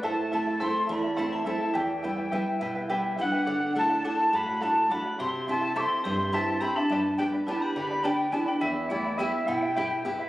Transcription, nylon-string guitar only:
\new Staff \with { instrumentName = "Nylon-string guitar" } { \time 6/8 \key e \minor \tempo 4. = 70 a,8 <a c' e'>8 <a c' e'>8 e,8 <a c' e'>8 <a c' e'>8 | e,8 <g b e'>8 <g b e'>8 b,8 <g b e'>8 <g b e'>8 | d8 <a d' fis'>8 <a d' fis'>8 a,8 <a d' fis'>8 <a d' fis'>8 | c8 <c' e' g'>8 <c' e' g'>8 g,8 <c' e' g'>8 <c' e' g'>8 |
g,8 <b d' g'>8 <b d' g'>8 d8 <b d' g'>8 <b d' g'>8 | e,8 <b e' g'>8 <b e' g'>8 b,8 <b e' g'>8 <b e' g'>8 | }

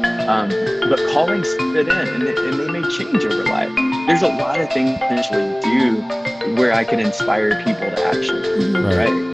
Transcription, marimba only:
\new Staff \with { instrumentName = "Marimba" } { \time 12/8 \key f \major \tempo 4. = 128 << { e''8 e''4. g'4 a'4 c''8 a'4. | r8 c''8 a'4 e'4 f'4 a'8 f'4. | r8 bes''8 g''4 d''4 e''4 g''8 e''4. | r8 a''4. c''4 d''4 f''8 d''4. |
r8 e''8 c''4 g'4 a'4 c''8 a'4. | } \\ { f4 r8 a'4 f'4 r8 f'4 c'4 | d4 r8 f'4 d'4 r8 d'4 a4 | c'4 r8 e''4 c''4 r8 c''4 g'4 | bes4 r8 d''4 bes'4 r8 bes'4 f'4 |
f4 r8 a'4 f'4 r8 f'4 c'4 | } >> }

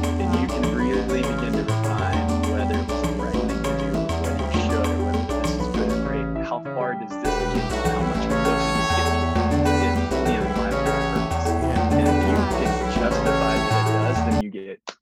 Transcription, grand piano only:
\new Staff \with { instrumentName = "Grand piano" } { \time 4/4 \key e \dorian \tempo 4 = 200 <d' d'' d'''>8 <g g' g''>4 <d' d'' d'''>4 <b b' b''>4 <cis' cis'' cis'''>8 | <cis cis' cis''>4 <e e' e''>4 <cis cis' cis''>8 <g g' g''>4 <d' d'' d'''>8~ | <d' d'' d'''>8 <g g' g''>4 <d' d'' d'''>4 <b b' b''>4 <cis' cis'' cis'''>8 | <cis cis' cis''>4 <e e' e''>4 <cis cis' cis''>8 <g g' g''>4 <d' d'' d'''>8~ |
<d' d'' d'''>8 <g g' g''>4 <d' d'' d'''>4 <b b' b''>4 <cis' cis'' cis'''>8 | <cis cis' cis''>4 <e e' e''>4 <cis cis' cis''>8 <g g' g''>4 <d' d'' d'''>8 | r8 <g g' b'>4 <g e' b'>4 <g g' b'>4 <cis cis' cis''>8 | <cis cis' cis''>4 <e e' g'>4 <e e' g'>8 <e e' g'>4 <d d' d''>8~ |
<d d' d''>8 <g g' b'>4 <g e' b'>4 <g g' b'>4 <cis cis' cis''>8 | <cis cis' cis''>4 <e e' g'>4 <e e' g'>8 <e e' g'>4 <d d' d''>8~ | <d d' d''>8 <g g' b'>4 <g e' b'>4 <g g' b'>4 <cis cis' cis''>8 | <cis cis' cis''>4 <e e' g'>4 <e e' g'>8 <e e' g'>4 <d d' d''>8 | }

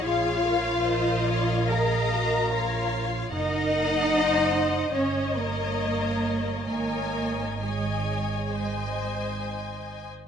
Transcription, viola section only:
\new Staff \with { instrumentName = "Viola section" } { \time 4/4 \key aes \mixolydian \tempo 4 = 70 << { des''4 c''8 des''8 ees''4 des''4 | ees''2 ees''2 | ees''4 ees''4 ees''4.~ ees''16 r16 | } \\ { aes'8 bes'8 bes'4 aes'8 ges'8 f'4 | bes'4 c''4 des''2 | des''4 des''4 c''4.~ c''16 r16 | } >> }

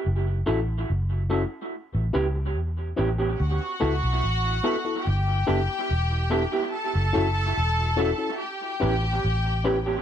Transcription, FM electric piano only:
\new Staff \with { instrumentName = "FM electric piano" } { \time 4/4 \key d \major \tempo 4 = 72 r8 <cis' e' fis' a'>16 r8. <cis' e' fis' a'>16 r8 <g' b'>16 <cis' e' g' b'>16 r8. <cis' e' g' b'>16 <g' b'>16 | r8 <b e' fis' a'>16 r8. <b e' fis' a'>16 <b e' fis' a'>16 r8 <b d' e' a'>16 r8. <b d' e' a'>16 r16 | r8 <cis' e' fis' a'>16 r8. <cis' e' fis' a'>16 <cis' e' fis' a'>16 r8 <cis' e' g' b'>16 r8. <cis' e' g' b'>16 r16 | }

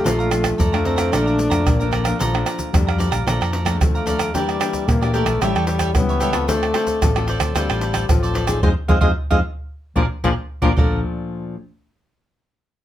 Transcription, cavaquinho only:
\new Staff \with { instrumentName = "Cavaquinho" } { \time 4/4 \key bes \major \tempo 4 = 112 <a' d'' f'' bes''>16 <d'' f'' bes''>16 r8 <a' d'' f'' bes''>16 <d'' f'' bes''>16 <a' d'' f'' bes''>16 <d'' f'' bes''>16 <a' d'' f'' bes''>16 <d'' f'' bes''>16 r16 <d'' f'' bes''>8 <d'' f'' bes''>16 <a' d'' f'' bes''>16 <d'' f'' bes''>16 | <a' d'' f'' bes''>8 <d'' f'' bes''>8. <d'' f'' bes''>16 <a' d'' f'' bes''>16 <d'' f'' bes''>16 <a' d'' f'' bes''>16 <a' d'' f'' bes''>16 <a' d'' f'' bes''>16 <a' d'' f'' bes''>16 r16 <d'' f'' bes''>16 <a' d'' f'' bes''>16 <d'' f'' bes''>16 | <g' bes' d'' e''>8 <g' bes' d'' e''>8. <bes' d'' e''>16 <g' bes' d'' e''>16 <bes' d'' e''>16 <g' a' cis'' e''>16 <g' a' cis'' e''>16 <g' a' cis'' e''>16 <g' a' cis'' e''>16 r16 <a' cis'' e''>16 <g' a' cis'' e''>16 <a' cis'' e''>16 | <f' a' c'' d''>8 <f' a' c'' d''>8. <a' c'' d''>16 <f' a' c'' d''>16 <a' c'' d''>16 <f' a' c'' d''>16 <f' a' c'' d''>16 <f' a' c'' d''>16 <f' a' c'' d''>16 r16 <a' c'' d''>16 <f' a' c'' d''>16 <a' c'' d''>16 |
<c'' ees'' f''>16 r16 <c'' ees'' f''>16 <c'' ees'' f''>16 r16 <c'' ees'' f''>16 r4 <aes' bes' d''>16 r16 <aes' bes' d''>16 r8 <aes' bes' d''>16 | <a' d'' f'' bes''>8 r2. r8 | }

